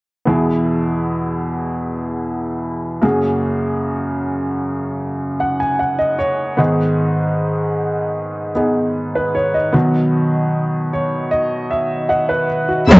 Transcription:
0.25 E2 B2 B3 E4 G#4
3.02 F#2 C#3 A#3 F#4 G#4
5.40 F#5
5.60 G#5
5.79 F#5
5.99 D#5
6.19 C#5
6.57 G#2 D#3 B3 D#4 G#4
8.55 B3 D#4 G#4
9.15 B4
9.35 C#5
9.54 D#5
9.72 B2 D#3 F#3 B3 F#4
10.93 C#5
11.31 D#5
11.71 E5
12.09 D#5 F#5
12.29 B4
12.69 F#4
12.88 E2 B2 F#3 B3 E4 G#4 E5 B5 E6

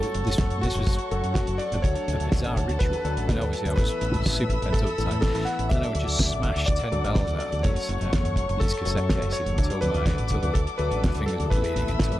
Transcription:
Already playing: F#3 A3 C#4 A4 C#5 F#5 C#6
0.03 closed hi-hat
0.14 F#1, closed hi-hat
0.27 F#1, closed hi-hat
0.38 F#1, kick, snare, closed hi-hat
0.50 F#2, closed hi-hat
0.61 F#1 F#4, kick, closed hi-hat
0.75 F#1, closed hi-hat
0.87 F#1, kick, closed hi-hat
0.99 closed hi-hat
1.11 F#1 F#3 A3 C#4 A4, closed hi-hat
1.23 F#2, closed hi-hat
1.34 F#1 F#4, kick, snare, closed hi-hat
1.47 F#1, closed hi-hat
1.58 D5, closed hi-hat
1.72 F#1, closed hi-hat
1.82 D2 F#3 A3 D4 A4 C#5 A5, kick, closed hi-hat
1.96 closed hi-hat
2.08 D2, closed hi-hat
2.20 D2, closed hi-hat
2.32 D2, kick, snare, closed hi-hat
2.44 A1, closed hi-hat
2.56 D2, kick, closed hi-hat
2.68 D2, closed hi-hat
2.79 D2 B4, kick, closed hi-hat
2.93 closed hi-hat
3.05 D2 F#3 A3 D4 A4, closed hi-hat
3.17 A1, closed hi-hat
3.29 D2, kick, snare, closed hi-hat
3.41 D2, closed hi-hat
3.53 closed hi-hat
3.65 D2, closed hi-hat
3.76 A1 E3 A3 B3 A4 B4 E5 B5 E6, kick, closed hi-hat
3.89 closed hi-hat
4.01 A1, closed hi-hat
4.14 A1, closed hi-hat
4.26 A1, kick, snare, closed hi-hat
4.38 A2, closed hi-hat
4.49 A1, kick, closed hi-hat
4.62 A1, closed hi-hat
4.73 A1 A4, kick, closed hi-hat
4.87 closed hi-hat
4.98 A1 E3 A3 B3 A4, closed hi-hat
5.10 A2, closed hi-hat
5.21 A1 A4, kick, snare, closed hi-hat
5.34 A1 E3 A3 B3 A4, closed hi-hat
5.45 F#5, closed hi-hat
5.59 A1, closed hi-hat
5.69 D2 F#3 A3 D4 A4 D5 E5 F#5 D6, kick, closed hi-hat
5.83 closed hi-hat
5.95 D2, closed hi-hat
6.07 D2, closed hi-hat
6.19 D2, kick, snare, closed hi-hat
6.31 A1, closed hi-hat
6.43 D2, kick, closed hi-hat
6.56 D2, closed hi-hat
6.66 D2 D5, kick, closed hi-hat
6.79 closed hi-hat
6.92 D2 F#3 A3 D4 A4, closed hi-hat
7.04 A1, closed hi-hat
7.15 D2 D5, kick, snare, closed hi-hat
7.28 D2, closed hi-hat
7.39 D5, closed hi-hat
7.52 D2, closed hi-hat
7.63 F#1 F#3 A3 C#4 A4 C#5 C#6, kick, closed hi-hat
7.76 closed hi-hat
7.89 F#1, closed hi-hat
8.01 F#1, closed hi-hat
8.13 F#1, kick, snare, closed hi-hat
8.25 F#2, closed hi-hat
8.36 F#1, kick, closed hi-hat
8.49 F#1, closed hi-hat
8.60 F#1 A4, kick, closed hi-hat
8.74 closed hi-hat
8.85 F#1 F#3 A3 C#4 A4, closed hi-hat
8.97 F#2, closed hi-hat
9.09 F#1, kick, snare, closed hi-hat
9.22 F#1, closed hi-hat
9.33 C#5, closed hi-hat
9.46 F#1, closed hi-hat
9.58 D2 F#3 A3 D4 A4 D5 F#5 D6, kick, closed hi-hat
9.70 closed hi-hat
9.81 D2 B4, closed hi-hat
9.94 D2, closed hi-hat
10.06 D2, kick, snare, closed hi-hat
10.18 A1, closed hi-hat
10.30 D2, kick, closed hi-hat
10.43 D2, closed hi-hat
10.54 D2 A4, kick, closed hi-hat
10.67 closed hi-hat
10.78 D2 F#3 A3 D4 A4 B4, closed hi-hat
10.91 A1, closed hi-hat
11.04 D2, kick, snare, closed hi-hat
11.15 D2, closed hi-hat
11.26 A4, closed hi-hat
11.39 D2, closed hi-hat
11.50 A1 E3 A3 B3 A4 B4 E5 B5 E6, kick, closed hi-hat
11.64 closed hi-hat
11.76 A1, closed hi-hat
11.88 A1, closed hi-hat
11.99 A1, kick, snare, closed hi-hat
12.12 A2, closed hi-hat

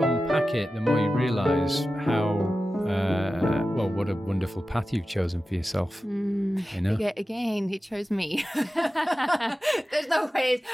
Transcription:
Already playing: E3
0.03 G#4 E5
0.30 F#4 D5
0.87 D3 D4 B4
1.14 B2
1.45 C#3 C#4 A4
1.74 D3
2.06 E3 B3 G#4
2.40 F#3
2.74 G#3
3.10 E3
3.41 A2 E3 C#4 E4 A4

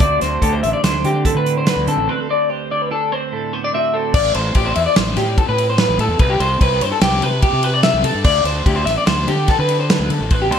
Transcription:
0.00 D2 C4 D4 F#4 D5, kick
0.21 D2 C4 C5, snare, closed hi-hat
0.42 D2 G4 A4, kick, closed hi-hat
0.52 C5
0.63 A1 D3 E5, closed hi-hat
0.73 D5
0.84 D2 D4 C5, snare, closed hi-hat
1.04 D3 C4 G4, closed hi-hat
1.25 A2 A4, kick, closed hi-hat
1.35 D3 B4
1.46 D4, closed hi-hat
1.58 C5
1.66 D2 C4 D4 F#4 B4, snare, closed hi-hat
1.76 D2
1.87 D3 C4 A4, closed hi-hat
1.97 A1
2.07 D2 C4 D4 F#4 B4
2.20 A4
2.29 C4 D5
2.50 G4 C5
2.71 D3 D5
2.82 B4
2.91 D4 A4
3.12 C4 C5
3.32 A2 A4
3.53 B3 C5
3.64 D4 D5
3.73 D2 C4 D4 F#4 E5
3.94 C4 A4
4.14 A1 D5, kick, crash
4.34 A1 C5, ride
4.55 A1 G4, kick, ride
4.66 C5
4.76 E2 E5, ride
4.86 D5
4.95 A1 C5, snare, ride
5.17 A2 G4, snare, ride
5.38 A4, kick, ride
5.49 A2 B4
5.58 ride
5.70 C5
5.78 B4, snare, ride
5.89 A1
5.98 A2 A4, ride
6.08 E2
6.19 C2 B4, kick, ride
6.30 G4
6.40 C2 C5, ride
6.61 C2 B4, kick, ride
6.81 G2 C5, ride
6.92 A4
7.01 C2 G4, snare, ride
7.22 C3 B4, ride
7.42 G4, kick, ride
7.53 C3
7.63 B4, ride
7.74 D5
7.83 E5, snare, ride
7.94 C2
8.03 C3 A4, ride
8.15 G2
8.24 D2 D5, kick, crash
8.44 D2 C5, ride
8.66 D2 G4, kick, ride
8.76 C5
8.85 A1 E5, snare, ride
8.98 D5
9.06 D2 C5, snare, ride
9.27 D3 G4, ride
9.48 A4, kick, snare, ride
9.59 D3 B4
9.69 ride
9.80 C5
9.90 B4, snare, ride
9.99 D2
10.10 D3 A4, ride
10.21 A1
10.30 B4, kick, ride
10.42 G4
10.51 D2 C5, ride

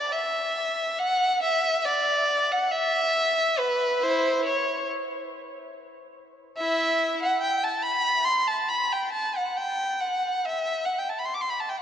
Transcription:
Already playing: D5
0.12 E5
0.98 F#5
1.42 E5
1.85 D5
2.52 F#5
2.71 E5
3.59 B4
4.02 E4 C5
4.45 C#5
6.57 E4 E5
7.22 F#5
7.41 G5
7.63 A5
7.83 B5
8.24 C6
8.48 A5
8.68 B5
8.92 G5
9.12 A5
9.36 F#5
9.57 G5
10.00 F#5
10.45 E5
10.85 F#5
10.99 G5
11.09 A5
11.18 B5
11.25 C6
11.34 D6
11.41 C6
11.49 B5
11.60 A5
11.69 G5

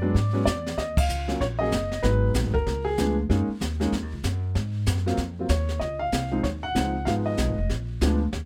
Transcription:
Already playing: F#2 D5
0.02 F#3 G#3 B3 D4
0.15 G#2, brush sweep, kick, snare
0.33 F#3 G#3 B3 C#4
0.45 E2 D5, kick, snare, hi-hat pedal
0.66 snare
0.78 D#2 D#5, brush sweep, kick, snare
0.97 F5, kick, crash
1.09 C#2, hi-hat pedal
1.28 F#3 A#3 C#4 F4, snare
1.41 A#1 C#5, brush sweep, kick, snare
1.59 F#3 A#3 C#4 G#4 D#5
1.72 F#1, kick, snare, hi-hat pedal
1.92 snare
2.03 G#1 F#3 G#3 B3 D#4 B4, brush sweep, kick, snare
2.34 A#1, kick, snare, hi-hat pedal
2.45 G#1
2.54 F#1 A#4, kick
2.67 C#2, brush sweep, kick, snare
2.85 G#4
2.98 D2 F3 G#3 B3 D4, kick, snare, hi-hat pedal
3.29 F#2 G#3 A#3 C#4 D#4, brush sweep, kick, snare
3.48 muted upright bass stroke
3.61 D#2, kick, snare, hi-hat pedal
3.80 G#3 A#3 C#4 D#4, snare
3.92 F2, brush sweep, kick, snare
4.02 D#2
4.12 C#2
4.23 F#2, kick, snare, hi-hat pedal
4.55 G#2, brush sweep, kick, snare
4.86 F#2, kick, snare, hi-hat pedal
4.97 snare
5.06 F#3 A#3 C4 F4, snare
5.17 F2, brush sweep, kick, snare
5.39 F#3 A#3 C4 F4
5.49 D#2 C#5, kick, snare, hi-hat pedal
5.69 snare
5.80 C#2 D#5, brush sweep, kick, snare
5.99 F5
6.12 C2, kick, snare, hi-hat pedal
6.32 F3 G#3 C4 D#4
6.43 D#2 C#5, brush sweep, kick, snare
6.63 F#5
6.75 C#2 F3 G#3 C4 D#4, kick, snare, hi-hat pedal
7.05 G#1 F3 G#3 B3 D#4 F5, brush sweep, kick, snare
7.26 D#5
7.37 B1, kick, snare, hi-hat pedal
7.48 G#1
7.58 F1
7.69 A#1, brush sweep, kick, snare
8.01 D2 F3 G#3 B3 D4, kick, snare, hi-hat pedal
8.32 D#2, brush sweep, kick, snare

